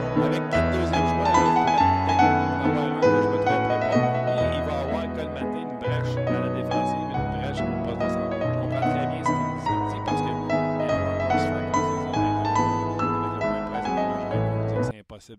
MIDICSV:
0, 0, Header, 1, 2, 480
1, 0, Start_track
1, 0, Key_signature, 4, "major"
1, 0, Tempo, 408163
1, 646, Time_signature, 3, 2, 24, 8
1, 2093, Tempo, 426439
1, 4013, Tempo, 455927
1, 4973, Tempo, 497100
1, 5933, Tempo, 459067
1, 6413, Key_signature, 5, "major"
1, 6413, Tempo, 434468
1, 8813, Tempo, 413508
1, 12168, Key_signature, 4, "major"
1, 14093, Tempo, 426136
1, 15053, Tempo, 447761
1, 16646, End_track
2, 0, Start_track
2, 0, Title_t, "Grand piano"
2, 0, Program_c, 0, 0
2, 0, Control_c, 0, 64, 127
2, 0, Note_on_c, 0, 35, 81
2, 0, Note_on_c, 0, 51, 62
2, 0, Note_on_c, 0, 59, 61
2, 0, Note_on_c, 0, 69, 68
2, 0, Note_on_c, 0, 71, 123
2, 0, Note_on_c, 0, 73, 111
2, 0, Note_on_c, 0, 75, 123
2, 130, Note_off_c, 0, 51, 0
2, 131, Note_off_c, 0, 59, 0
2, 135, Note_off_c, 0, 69, 0
2, 184, Note_on_c, 0, 51, 78
2, 187, Note_on_c, 0, 59, 72
2, 192, Control_c, 0, 64, 0
2, 194, Note_on_c, 0, 69, 80
2, 196, Note_off_c, 0, 35, 0
2, 199, Note_off_c, 0, 73, 0
2, 200, Note_off_c, 0, 75, 0
2, 603, Note_off_c, 0, 51, 0
2, 605, Note_off_c, 0, 59, 0
2, 609, Note_off_c, 0, 69, 0
2, 618, Note_on_c, 0, 76, 127
2, 633, Note_off_c, 0, 71, 0
2, 644, Note_on_c, 0, 40, 84
2, 828, Control_c, 0, 64, 127
2, 1098, Note_on_c, 0, 80, 127
2, 1118, Note_off_c, 0, 40, 0
2, 1120, Note_off_c, 0, 76, 0
2, 1123, Note_on_c, 0, 52, 65
2, 1128, Note_on_c, 0, 59, 61
2, 1133, Note_on_c, 0, 68, 69
2, 1475, Note_on_c, 0, 81, 126
2, 1485, Note_off_c, 0, 80, 0
2, 1570, Note_off_c, 0, 52, 0
2, 1572, Note_off_c, 0, 59, 0
2, 1575, Note_off_c, 0, 68, 0
2, 1580, Note_on_c, 0, 83, 127
2, 1608, Note_off_c, 0, 81, 0
2, 1614, Note_on_c, 0, 52, 76
2, 1618, Note_on_c, 0, 68, 84
2, 1619, Note_on_c, 0, 59, 76
2, 1638, Control_c, 0, 64, 0
2, 1713, Note_on_c, 0, 81, 99
2, 1718, Note_off_c, 0, 83, 0
2, 1834, Note_on_c, 0, 78, 104
2, 1844, Note_off_c, 0, 81, 0
2, 1964, Note_off_c, 0, 78, 0
2, 1969, Note_on_c, 0, 80, 126
2, 2042, Note_off_c, 0, 52, 0
2, 2044, Note_off_c, 0, 68, 0
2, 2045, Note_off_c, 0, 59, 0
2, 2090, Note_off_c, 0, 80, 0
2, 2090, Note_on_c, 0, 81, 127
2, 2117, Note_on_c, 0, 42, 83
2, 2322, Control_c, 0, 64, 127
2, 2442, Note_on_c, 0, 80, 124
2, 2444, Note_off_c, 0, 81, 0
2, 2552, Note_on_c, 0, 78, 127
2, 2567, Note_off_c, 0, 42, 0
2, 2567, Note_off_c, 0, 80, 0
2, 2583, Note_on_c, 0, 51, 64
2, 2586, Note_on_c, 0, 59, 61
2, 2592, Note_on_c, 0, 69, 69
2, 3019, Note_off_c, 0, 51, 0
2, 3021, Note_off_c, 0, 59, 0
2, 3023, Note_off_c, 0, 69, 0
2, 3065, Control_c, 0, 64, 0
2, 3066, Note_on_c, 0, 51, 75
2, 3070, Note_on_c, 0, 59, 72
2, 3071, Note_on_c, 0, 69, 79
2, 3481, Note_off_c, 0, 51, 0
2, 3483, Note_off_c, 0, 59, 0
2, 3483, Note_off_c, 0, 69, 0
2, 3494, Note_on_c, 0, 71, 125
2, 3513, Note_off_c, 0, 78, 0
2, 3522, Note_on_c, 0, 44, 78
2, 3524, Note_on_c, 0, 52, 58
2, 3531, Note_on_c, 0, 59, 56
2, 3534, Note_on_c, 0, 68, 57
2, 3737, Control_c, 0, 64, 127
2, 3971, Note_off_c, 0, 52, 0
2, 3974, Note_off_c, 0, 59, 0
2, 3975, Note_off_c, 0, 68, 0
2, 3990, Note_on_c, 0, 78, 117
2, 4000, Note_off_c, 0, 44, 0
2, 4000, Note_off_c, 0, 71, 0
2, 4018, Note_on_c, 0, 45, 73
2, 4019, Note_on_c, 0, 57, 54
2, 4024, Control_c, 0, 64, 0
2, 4024, Note_on_c, 0, 61, 55
2, 4032, Note_on_c, 0, 66, 53
2, 4211, Control_c, 0, 64, 127
2, 4237, Note_on_c, 0, 75, 87
2, 4248, Note_off_c, 0, 78, 0
2, 4359, Note_on_c, 0, 76, 98
2, 4367, Note_off_c, 0, 75, 0
2, 4456, Note_off_c, 0, 57, 0
2, 4459, Note_off_c, 0, 61, 0
2, 4463, Note_off_c, 0, 66, 0
2, 4473, Note_on_c, 0, 75, 114
2, 4484, Note_off_c, 0, 45, 0
2, 4486, Note_off_c, 0, 76, 0
2, 4497, Note_on_c, 0, 57, 53
2, 4498, Note_on_c, 0, 47, 73
2, 4504, Note_on_c, 0, 59, 52
2, 4508, Control_c, 0, 64, 0
2, 4513, Note_on_c, 0, 66, 53
2, 4585, Note_on_c, 0, 78, 78
2, 4602, Note_off_c, 0, 75, 0
2, 4694, Control_c, 0, 64, 127
2, 4708, Note_on_c, 0, 76, 78
2, 4717, Note_off_c, 0, 78, 0
2, 4839, Note_off_c, 0, 76, 0
2, 4841, Note_on_c, 0, 75, 86
2, 4932, Note_off_c, 0, 57, 0
2, 4935, Note_off_c, 0, 59, 0
2, 4936, Note_off_c, 0, 75, 0
2, 4939, Note_off_c, 0, 66, 0
2, 4952, Note_on_c, 0, 75, 100
2, 4960, Note_off_c, 0, 47, 0
2, 4980, Note_on_c, 0, 40, 66
2, 4984, Control_c, 0, 64, 0
2, 5204, Control_c, 0, 64, 127
2, 5442, Note_on_c, 0, 76, 73
2, 5443, Note_off_c, 0, 40, 0
2, 5444, Note_off_c, 0, 75, 0
2, 5468, Note_on_c, 0, 56, 49
2, 5473, Note_on_c, 0, 59, 46
2, 5475, Note_on_c, 0, 68, 50
2, 5902, Note_off_c, 0, 56, 0
2, 5905, Note_off_c, 0, 59, 0
2, 5906, Note_off_c, 0, 68, 0
2, 5928, Note_off_c, 0, 76, 0
2, 5945, Control_c, 0, 64, 0
2, 5952, Note_on_c, 0, 56, 54
2, 5956, Note_on_c, 0, 59, 53
2, 5959, Note_on_c, 0, 68, 60
2, 6380, Note_off_c, 0, 56, 0
2, 6383, Note_off_c, 0, 59, 0
2, 6384, Note_off_c, 0, 68, 0
2, 6404, Note_on_c, 0, 71, 89
2, 6429, Note_on_c, 0, 35, 58
2, 6430, Note_on_c, 0, 23, 51
2, 6641, Control_c, 0, 64, 127
2, 6765, Note_on_c, 0, 73, 79
2, 6769, Note_off_c, 0, 71, 0
2, 6875, Note_on_c, 0, 75, 92
2, 6895, Note_off_c, 0, 73, 0
2, 6902, Note_on_c, 0, 54, 46
2, 6909, Note_on_c, 0, 59, 46
2, 6912, Note_on_c, 0, 63, 47
2, 7344, Note_off_c, 0, 54, 0
2, 7348, Note_off_c, 0, 59, 0
2, 7349, Note_off_c, 0, 63, 0
2, 7366, Note_on_c, 0, 80, 104
2, 7375, Note_off_c, 0, 75, 0
2, 7396, Control_c, 0, 64, 0
2, 7396, Note_on_c, 0, 54, 47
2, 7401, Note_on_c, 0, 59, 45
2, 7405, Note_on_c, 0, 63, 48
2, 7819, Note_off_c, 0, 54, 0
2, 7821, Note_off_c, 0, 59, 0
2, 7823, Note_off_c, 0, 35, 0
2, 7823, Note_off_c, 0, 63, 0
2, 7824, Note_off_c, 0, 23, 0
2, 7838, Note_on_c, 0, 78, 80
2, 7848, Note_off_c, 0, 80, 0
2, 7862, Note_on_c, 0, 25, 54
2, 7863, Note_on_c, 0, 37, 56
2, 8073, Control_c, 0, 64, 127
2, 8314, Note_on_c, 0, 76, 90
2, 8327, Note_off_c, 0, 78, 0
2, 8342, Note_on_c, 0, 54, 48
2, 8348, Note_on_c, 0, 58, 45
2, 8349, Note_on_c, 0, 64, 50
2, 8772, Note_off_c, 0, 54, 0
2, 8775, Note_off_c, 0, 58, 0
2, 8775, Note_off_c, 0, 64, 0
2, 8792, Note_on_c, 0, 75, 97
2, 8802, Note_off_c, 0, 76, 0
2, 8821, Note_on_c, 0, 54, 49
2, 8828, Note_on_c, 0, 58, 45
2, 8829, Note_on_c, 0, 64, 53
2, 8830, Control_c, 0, 64, 0
2, 9151, Note_on_c, 0, 73, 80
2, 9161, Note_off_c, 0, 75, 0
2, 9246, Note_off_c, 0, 25, 0
2, 9246, Note_off_c, 0, 54, 0
2, 9247, Note_off_c, 0, 37, 0
2, 9249, Note_off_c, 0, 58, 0
2, 9250, Note_off_c, 0, 64, 0
2, 9264, Note_on_c, 0, 75, 88
2, 9278, Note_off_c, 0, 73, 0
2, 9293, Note_on_c, 0, 35, 59
2, 9294, Note_on_c, 0, 23, 55
2, 9526, Control_c, 0, 64, 127
2, 9625, Note_on_c, 0, 76, 85
2, 9635, Note_off_c, 0, 75, 0
2, 9739, Note_on_c, 0, 78, 96
2, 9761, Note_off_c, 0, 76, 0
2, 9764, Note_on_c, 0, 51, 48
2, 9771, Note_on_c, 0, 59, 47
2, 9779, Note_on_c, 0, 63, 53
2, 10215, Note_off_c, 0, 51, 0
2, 10219, Note_off_c, 0, 59, 0
2, 10222, Note_off_c, 0, 63, 0
2, 10245, Note_on_c, 0, 83, 103
2, 10249, Note_off_c, 0, 78, 0
2, 10272, Note_on_c, 0, 51, 52
2, 10278, Note_on_c, 0, 59, 48
2, 10281, Control_c, 0, 64, 0
2, 10283, Note_on_c, 0, 63, 53
2, 10693, Note_off_c, 0, 51, 0
2, 10696, Note_off_c, 0, 23, 0
2, 10696, Note_off_c, 0, 35, 0
2, 10696, Note_off_c, 0, 59, 0
2, 10699, Note_off_c, 0, 63, 0
2, 10715, Note_on_c, 0, 82, 108
2, 10726, Note_off_c, 0, 83, 0
2, 10739, Note_on_c, 0, 32, 58
2, 10741, Note_on_c, 0, 44, 65
2, 10936, Control_c, 0, 64, 127
2, 11196, Note_on_c, 0, 80, 106
2, 11211, Note_off_c, 0, 82, 0
2, 11223, Note_on_c, 0, 51, 51
2, 11231, Note_on_c, 0, 59, 53
2, 11235, Note_on_c, 0, 68, 57
2, 11664, Note_off_c, 0, 51, 0
2, 11667, Note_off_c, 0, 59, 0
2, 11670, Note_off_c, 0, 68, 0
2, 11683, Note_on_c, 0, 76, 113
2, 11697, Note_off_c, 0, 80, 0
2, 11716, Note_on_c, 0, 51, 52
2, 11717, Note_on_c, 0, 59, 52
2, 11720, Note_on_c, 0, 68, 56
2, 11725, Control_c, 0, 64, 0
2, 12031, Note_on_c, 0, 75, 80
2, 12041, Note_off_c, 0, 76, 0
2, 12123, Note_off_c, 0, 75, 0
2, 12125, Note_off_c, 0, 51, 0
2, 12126, Note_off_c, 0, 32, 0
2, 12126, Note_off_c, 0, 59, 0
2, 12127, Note_off_c, 0, 44, 0
2, 12127, Note_off_c, 0, 68, 0
2, 12140, Note_on_c, 0, 75, 109
2, 12167, Note_on_c, 0, 42, 69
2, 12169, Note_on_c, 0, 30, 60
2, 12381, Control_c, 0, 64, 127
2, 12498, Note_on_c, 0, 76, 96
2, 12506, Note_off_c, 0, 75, 0
2, 12618, Note_on_c, 0, 78, 106
2, 12635, Note_off_c, 0, 76, 0
2, 12648, Note_on_c, 0, 51, 53
2, 12654, Note_on_c, 0, 59, 54
2, 12657, Note_on_c, 0, 69, 58
2, 13098, Note_off_c, 0, 51, 0
2, 13101, Note_off_c, 0, 59, 0
2, 13103, Note_off_c, 0, 69, 0
2, 13123, Note_on_c, 0, 83, 115
2, 13129, Note_off_c, 0, 78, 0
2, 13152, Note_on_c, 0, 51, 55
2, 13153, Note_on_c, 0, 59, 54
2, 13157, Control_c, 0, 64, 0
2, 13160, Note_on_c, 0, 69, 59
2, 13564, Note_off_c, 0, 42, 0
2, 13565, Note_off_c, 0, 30, 0
2, 13566, Note_off_c, 0, 51, 0
2, 13566, Note_off_c, 0, 59, 0
2, 13570, Note_off_c, 0, 69, 0
2, 13586, Note_on_c, 0, 80, 109
2, 13597, Note_off_c, 0, 83, 0
2, 13612, Note_on_c, 0, 44, 67
2, 13615, Note_on_c, 0, 32, 60
2, 13838, Control_c, 0, 64, 127
2, 13949, Note_on_c, 0, 81, 104
2, 13957, Note_off_c, 0, 80, 0
2, 14074, Note_on_c, 0, 83, 104
2, 14086, Note_off_c, 0, 81, 0
2, 14101, Note_on_c, 0, 52, 51
2, 14105, Note_on_c, 0, 59, 54
2, 14112, Note_on_c, 0, 68, 54
2, 14542, Note_off_c, 0, 52, 0
2, 14544, Note_off_c, 0, 59, 0
2, 14547, Note_off_c, 0, 68, 0
2, 14567, Note_on_c, 0, 88, 111
2, 14573, Note_off_c, 0, 83, 0
2, 14594, Control_c, 0, 64, 0
2, 14595, Note_on_c, 0, 52, 53
2, 14601, Note_on_c, 0, 68, 56
2, 14602, Note_on_c, 0, 59, 54
2, 15015, Note_off_c, 0, 44, 0
2, 15016, Note_off_c, 0, 32, 0
2, 15016, Note_off_c, 0, 52, 0
2, 15019, Note_off_c, 0, 68, 0
2, 15020, Note_off_c, 0, 59, 0
2, 15037, Note_on_c, 0, 76, 106
2, 15047, Note_off_c, 0, 88, 0
2, 15066, Note_on_c, 0, 32, 57
2, 15066, Note_on_c, 0, 44, 64
2, 15252, Control_c, 0, 64, 127
2, 15393, Note_off_c, 0, 76, 0
2, 15395, Note_on_c, 0, 78, 77
2, 15512, Note_on_c, 0, 80, 97
2, 15523, Note_off_c, 0, 78, 0
2, 15536, Note_on_c, 0, 54, 46
2, 15539, Note_on_c, 0, 60, 46
2, 15545, Note_on_c, 0, 68, 51
2, 15640, Note_on_c, 0, 75, 87
2, 15645, Note_off_c, 0, 80, 0
2, 15981, Note_off_c, 0, 54, 0
2, 15982, Note_off_c, 0, 60, 0
2, 15985, Note_off_c, 0, 68, 0
2, 15995, Note_off_c, 0, 32, 0
2, 15995, Note_off_c, 0, 44, 0
2, 16002, Note_on_c, 0, 73, 80
2, 16013, Note_off_c, 0, 75, 0
2, 16026, Note_on_c, 0, 33, 50
2, 16028, Control_c, 0, 64, 0
2, 16030, Note_on_c, 0, 52, 43
2, 16031, Note_on_c, 0, 45, 58
2, 16036, Note_on_c, 0, 57, 44
2, 16040, Note_on_c, 0, 64, 44
2, 16252, Control_c, 0, 64, 127
2, 16457, Note_off_c, 0, 52, 0
2, 16460, Note_off_c, 0, 57, 0
2, 16461, Note_off_c, 0, 64, 0
2, 16482, Note_on_c, 0, 71, 73
2, 16483, Note_off_c, 0, 33, 0
2, 16485, Note_off_c, 0, 73, 0
2, 16486, Note_off_c, 0, 45, 0
2, 16504, Control_c, 0, 64, 0
2, 16507, Note_on_c, 0, 35, 46
2, 16507, Note_on_c, 0, 47, 51
2, 16646, Note_off_c, 0, 35, 0
2, 16646, Note_off_c, 0, 47, 0
2, 16646, Note_off_c, 0, 71, 0
2, 16646, End_track
0, 0, End_of_file